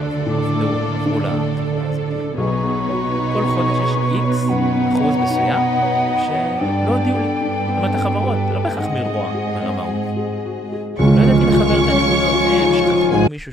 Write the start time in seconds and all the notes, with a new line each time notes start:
Already playing: D2 D3 A3 D4 A4 C5 D5
0.00 D5
0.26 A2 A4 D6
0.53 A3
0.80 A#3 D5
1.06 D4
1.31 A3 A4
1.58 D5
1.83 C5
2.11 D5
2.37 B1 B2 D#4 G#4 B4 C#5 C#6
2.64 B3
2.89 F#4 C#5
3.17 D#4
3.41 B3 G#4
3.70 C#5
3.94 B4
4.24 C#5
4.48 F#2 D#4 B4 C#5 F#5
4.76 B3
5.01 C#5
5.30 D#4
5.54 B3 D#5
5.82 C#5
6.08 B4
6.34 C#5
6.59 G2 D4 A4 B4 D5 G5
6.88 B3
7.14 A4
7.41 D4
7.66 B3 C4
7.95 A4
8.20 G4 B4
8.51 A4
8.76 G#2 C4 G#4 D#5 F#5
9.06 G#3
9.35 G#4
9.62 C4
9.89 G#3
10.17 G#4
10.45 F#4
10.72 G#4
10.98 C#2 C#3 F3 F4 C#5 G#5 C#6, tam-tam
11.25 F3 G#3
11.51 G#3 F4
11.77 C#4
12.04 G#3
12.31 F3 F4
12.58 C#3 D#4
12.84 F3 F4
13.10 G#1 G#2 G#3 G#4 G#5